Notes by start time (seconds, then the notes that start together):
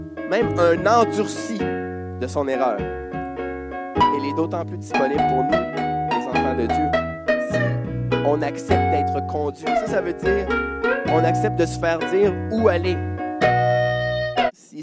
Already playing: D#4 E4 G#4 C#5
0.17 D#4 E4 C#5
0.41 G#1 D#4 E4 G#4 C#5
0.77 G#1 D#4 E4 C#5
1.01 D#4 E4 G#4 C#5
1.36 D#4 E4 C#5
1.59 F#2 C#4 F#4 A#4 C#5
2.53 C#4 F#4 C#5
2.78 C#2 C#4 F#4 A#4 C#5
3.11 C#2 C#4 F#4 C#5
3.36 C#4 F#4 A#4 C#5
3.71 C#4 F#4 C#5
3.95 G#2 D#4 F#4 G#4 B4
4.00 B5
4.90 D#4 F#4 B4
4.94 G#5
5.14 D#2 D#4 F#4 G#4 B4
5.18 F#5
5.49 D#2 D#4 F#4 B4 E5
5.73 D#4 F#4 G#4 B4
5.77 F#5
6.08 D#4 F#4 B4 A#5
6.32 E2 C#4 E4 G#4 B4 G#5
6.69 F#5
6.93 E5
7.26 C#4 E4 B4 D#5
7.50 B1 C#4 E4 G#4 B4 C#5
7.84 B1 E4 B4
7.88 C#4
8.10 C#4 E4 G#4 B4
8.43 C#4 E4 B4
8.68 F#2 C#4 F#4 G#4 A#4 F#5
9.63 C#4 F#4 A#4 D#5
9.87 C#2 C#4 F#4 G#4 A#4
10.22 C#2 C#4 F#4 A#4 C#5
10.47 C#4 F#4 G#4 A#4
10.82 C#4 F#4 A#4 C#5
11.05 B1 D#4 F#4 B4 C#5 F#5
11.99 D#4 F#4 B4 C#5
12.23 F#2 D#4 F#4 B4 C#5
12.57 F#2 D#4 F#4 C#5
12.83 D#4 F#4 B4 C#5
13.18 D#4 F#4 C#5
13.41 B1 F#4 B4 D#5 F#5
14.36 F#4 B4 D#5 F#5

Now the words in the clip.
même un endurci de son erreur. Elle est d'autant plus disponible pour nous, les enfants de Dieu, si on accepte d'être conduit. Ça, ça veut dire on accepte de se faire dire où aller. Si